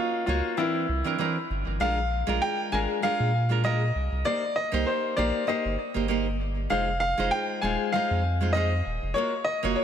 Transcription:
Already playing: A#3 F4 F#4 C#5
0.26 C#2 A#3 F4 F#4 C#5
0.57 E3 C4 D4 E4 A#4
0.89 C2
1.04 E3 C4 D4 A#4
1.19 E3 C4 D4 A#4
1.50 G1
1.67 G1
1.80 A#1 G#3 D4 F4 A#4 F5
2.27 A#1 G#3 D4 F4 A#4
2.42 G5
2.72 G#1 G#3 D4 F4 A#4 G#5
3.02 G#3 D4 F4 A#4 F5
3.20 A#2
3.49 G#3 D4 F4 A#4
3.64 G#3 D4 F4 A#4 D#5
3.95 C2
4.12 C2
4.25 A#3 D#4 G4 C5 D5
4.56 D#5
4.72 C2 A#3 D#4 G4 C5
4.87 C5
5.17 A#1 A#3 D#4 G4 C5 D5
5.47 A#3 D#4 G4 C5 D#5
5.65 G1
5.94 G1 A#3 D#4 G4 C5
6.08 A#3 D#4 G4 C5
6.70 F1 G#3 D#4 F4 C5 F5
7.00 F5
7.17 F1 G#3 D#4 F4 C5
7.31 G5
7.62 D#1 G#3 D#4 F4 C5 G#5
7.92 G#3 D#4 F4 C5 F5
8.11 F2
8.41 G#3 D#4 F4 C5
8.53 G#3 D#4 F4 D#5
8.57 C5
8.86 D#1
9.03 F1
9.14 A#3 F4 F#4 C#5
9.44 D#5
9.63 F#1 A#3 F4 F#4 C#5
9.76 C#5

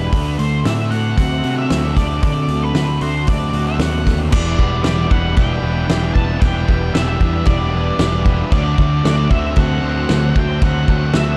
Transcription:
Already playing: E3 G3 B3 D4 E4 G4 B4 D6
0.11 D2 D3 A3 C4 F#4 A5, kick, open hi-hat
0.38 D2 A3 C5, open hi-hat
0.64 A2 D3 C4 F#4 E5, snare, open hi-hat
0.90 A3 F#4 F#5, open hi-hat
1.17 D2 D3 C4 F#5, kick, open hi-hat
1.43 C3 C4 F#4, open hi-hat
1.58 E5
1.70 D2 D3 A3 C4, snare, open hi-hat
1.96 D3 A3 D5, kick, snare, open hi-hat
2.22 D3 A3 D5, kick, open hi-hat
2.48 D2 A3, open hi-hat
2.63 B4
2.74 D2 D3 C4 F#4, snare, open hi-hat
3.01 D2 A3 F#4 C5, open hi-hat
3.27 D2 D3 C4 D5, kick, open hi-hat
3.53 D2 C4 F#4, open hi-hat
3.67 E5
3.79 D#2 D3 A3 C4 F#5, snare, open hi-hat
4.06 D3 A3, kick, snare, open hi-hat
4.31 E1 E2 E3 G3 B3 E4 D5, kick, crash
4.35 E4 B4 G5 D6
4.58 E1 E3 G3 B3 E4, kick
4.83 E1 E3 G3 B3 E4 G4 D5, snare, crash
5.09 E1 E3 G3 B3 D4 E4 F#5, kick
5.34 E1 E3 G3 B3 D4 E4 G5, kick, crash
5.62 E1 E3 G3 B3 D4 E4 B4
5.88 E1 E3 G3 B3 D4 E4, snare, crash
6.14 E1 E3 G3 B3 D4 E4 B4 A5, kick
6.41 E1 E2 E3 G3 B3 E4 G5, kick, crash
6.66 E1 E3 G3 B3 E4, kick
6.93 E1 E3 G3 B3 E4 G4 E5, snare, crash
7.19 E2 E3 G3 B3 D4 E4, kick
7.45 E1 E3 G3 B3 D4 E4 D5, kick, crash
7.72 E3 G3 B3 D4 E4 B4
7.98 E1 E3 G3 B3 D4 E4, snare, crash
8.23 E3 G3 B3 D4 E4 B4, kick
8.50 D2 D3 F#3 A3 C4 F#4 D5 A5 D6, kick, crash
8.55 F#4 C5
8.76 D2 D3 A3 C4 F#4, kick
9.01 D2 D3 A3 C4 F#4, snare, crash
9.05 A3 D5
9.29 D2 D3 A3 C4 F#4 E5, kick
9.55 D2 D3 A3 C4 F#4 F#5, kick, crash
9.81 D2 D3 A3 C4 F#4 C5
10.08 D2 D3 F#3 A3 C4 F#4, snare, crash
10.34 D2 D3 A3 C4 F#4 C5, kick
10.39 G5
10.61 D2 D3 F#3 A3 C4 F#4 F#5, kick, crash
10.87 D2 D3 A3 C4 F#4, kick
11.13 D2 D3 A3 C4 F#4 E5, snare, crash

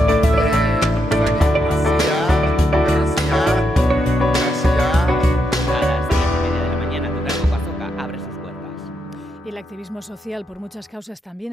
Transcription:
Already playing: A1 A2 D3 A3 D4 E4 A4 C#5 D5
0.08 A3 D4 E4 A4 D5, closed hi-hat
0.23 A1 E5, muted clean electric guitar stroke, kick, closed hi-hat
0.38 E4 A4 D5
0.52 A1 A3 D4 E4 A4 D5, closed hi-hat
0.67 muted clean electric guitar stroke
0.82 A1, muted clean electric guitar stroke, clap, high tom
0.97 muted clean electric guitar stroke
1.11 A1 A3 D4 E4 A4 D5, mid tom
1.26 muted clean electric guitar stroke, floor tom
1.40 D2 D3 F#3 E4 F#4 A4 D5, muted clean electric guitar stroke, kick, closed hi-hat
1.55 E4 F#4 D5
1.70 D2 E4 F#4 D5, closed hi-hat
1.85 E4 F#4 A4 D5, muted clean electric guitar stroke
1.99 E4 F#4 D5, snare, clap, closed hi-hat, tambourine
2.14 muted clean electric guitar stroke
2.28 D2 E4 F#4 A4 D5, muted clean electric guitar stroke, kick, closed hi-hat
2.43 E4 F#4 D5
2.58 D2, muted clean electric guitar stroke, kick, closed hi-hat
2.73 E4 F#4 A4 D5
2.87 D2 E4 F#4 D5, closed hi-hat
3.02 muted clean electric guitar stroke
3.17 D2, muted clean electric guitar stroke, snare, clap, closed hi-hat, tambourine
3.32 E4 F#4 A4 C#5, muted clean electric guitar stroke
3.46 A1 E4 F#4 D5, closed hi-hat
3.61 muted clean electric guitar stroke
3.76 B1 B2 D3 B3 D4 F#4 B4 C#5, muted clean electric guitar stroke, kick, closed hi-hat
3.90 D4 F#4 C#5
4.05 B1 D4 F#4 C#5, closed hi-hat
4.20 D4 F#4 B4 C#5, muted clean electric guitar stroke
4.34 D4 F#4 C#5, snare, clap, closed hi-hat
4.49 muted clean electric guitar stroke
4.64 B1 D4 F#4 B4 C#5, muted clean electric guitar stroke, kick, closed hi-hat
4.79 D4 F#4 C#5, closed hi-hat
4.94 B1, kick, closed hi-hat
5.08 D4 F#4 B4 C#5
5.23 B1 D4 F#4 C#5, kick, closed hi-hat
5.38 muted clean electric guitar stroke
5.52 B1, muted clean electric guitar stroke, snare, clap, closed hi-hat
5.67 D4 F#4 B4 C#5, muted clean electric guitar stroke, closed hi-hat
5.81 D2 D4 F#4 C#5, closed hi-hat
5.97 muted clean electric guitar stroke
6.09 E1 E2 D3 G3 E4 G4 B4, kick, clap, crash
6.14 D5
7.29 snare
7.44 kick

